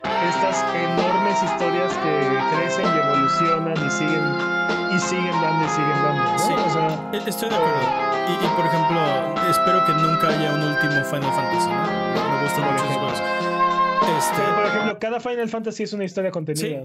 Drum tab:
CC |x-----------|------------|------------|------------|
HH |--x-x-x-x-x-|x-x-x-x-x-x-|x-x-x-x-x-x-|x-x-x-x-x-x-|
SD |------o-----|------o-----|------o-----|------o-----|
FT |------------|------------|------------|------------|
BD |o-----------|o-----------|o-----------|o-----------|

CC |------------|------------|------------|------------|
HH |x-x-x-x-x-x-|x-x-x-x-x-x-|x-x-x-x-x-x-|x-x-x-x-x---|
SD |------o-----|------o-----|------o-----|------o---o-|
FT |------------|------------|------------|-----------o|
BD |o-----------|o-----------|o-----------|o-----------|